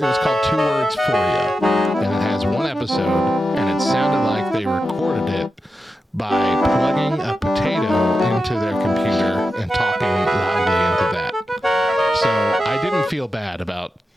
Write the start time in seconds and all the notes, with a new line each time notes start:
0.02 A4 C#5 F#5
0.24 A4 C#5 E5
0.57 A4 D#5
0.82 E5
0.97 D#5 F#5
1.12 F#4 G#4 D#5
1.46 C#5
1.62 F#3 G#3 D#4 F#4 G#4 D#5
1.85 C#4
1.93 G3 B3 E4
2.10 G3 B3 D4
2.43 F#4
2.58 E4
2.74 D4
2.89 E3 G3 C4
3.06 E3 G3 C4
3.54 G3 D4
3.79 C4
3.85 G3 C4 E4
4.00 G3 D4
4.34 F#4
4.50 E4
4.65 C4
4.80 E3 G3 B3
4.99 E3 G3 B3
6.30 B3 D4 G4
6.61 G3 C4 E4
6.93 D4
7.10 E4
7.18 F#4
7.27 G4
7.42 G3 D4
7.64 C4
7.74 A3 E4
7.89 F#3 A3 D#4
8.19 F#4
8.30 G4
8.35 F#4
8.54 E4
8.70 G3 B3 D4
8.85 G3 B3 E4
9.37 A4
9.52 B4
9.70 B4 F#5
9.92 E5
10.01 F#4 G#4 D#5
10.25 G#4 B4 E5
10.55 F#5 G#5
10.66 A4 B4 E5
10.91 D#5
10.98 C#5
11.15 B4
11.33 A4
11.49 B4
11.63 A#4 C#5 F#5
11.88 E5
11.97 A#4 D#5
12.21 A#4 C#5 E5
12.52 F#5
12.59 G#4 E5
12.84 D#5
12.92 C#5
13.07 B4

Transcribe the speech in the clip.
It was called Two Words for You, and it has one episode, and it sounded like they recorded it by plugging a potato into their computer and talking loudly into that. So I didn't feel bad about